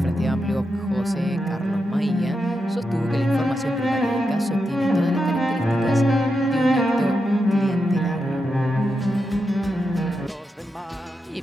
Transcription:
Already playing: F2
0.17 G#3
0.42 G3
0.67 G#3
0.89 G3
1.14 F3
1.38 D#3
1.61 G3
1.86 G#3
2.08 F3
2.33 A#3
2.59 G3
2.84 A#2
3.11 C#4
3.34 C4
3.57 C#4
3.79 C4
4.03 A#3
4.26 G#3
4.49 G3
4.71 C#4
4.94 F3
5.16 D#4
5.38 C4
5.63 A#2
5.86 C#4
6.09 C4
6.32 C#4
6.54 C4
6.77 A#3
7.01 G3
7.23 G#3
7.47 G3
7.70 F3
7.96 D#3
8.21 C#3
8.48 C3
8.76 G#3
9.00 G3
9.26 G#3
9.49 G3
9.73 F3
9.97 D#3
10.20 C#3

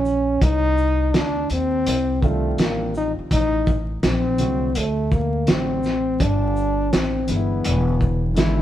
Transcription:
Already playing: A#1 C#4
0.05 shaker
0.42 C2 D#4, kick, closed hi-hat
0.78 shaker
1.14 D2 D4, snare, closed hi-hat
1.50 D#2 C4, closed hi-hat, shaker
1.86 C2, closed hi-hat
2.21 D#3 G3 A3 C4 D4 F4, kick, shaker
2.58 A1 A#3, snare, closed hi-hat
2.94 D#4, shaker
3.19 muted upright bass stroke
3.31 A1 D#4, kick, closed hi-hat
3.67 kick, shaker
4.03 A#1 C4, snare, closed hi-hat
4.38 C2 D3 F#3 A3 C4 F#4, closed hi-hat, shaker
4.75 D2 A3, closed hi-hat
5.12 A#3, kick, shaker
5.47 A1 D3 F#3 A3 C4 F#4, snare, closed hi-hat
5.83 snare, shaker
6.20 G1 D4, kick, closed hi-hat
6.56 shaker
6.93 A1 C4, snare, closed hi-hat
7.27 G1 D3 E3 G#3 B3 D#4, closed hi-hat, shaker
7.32 B3
7.36 E4
7.65 E1, closed hi-hat
8.01 kick, shaker
8.35 G#1 D3 E3 G#3 B3 E4, snare, closed hi-hat

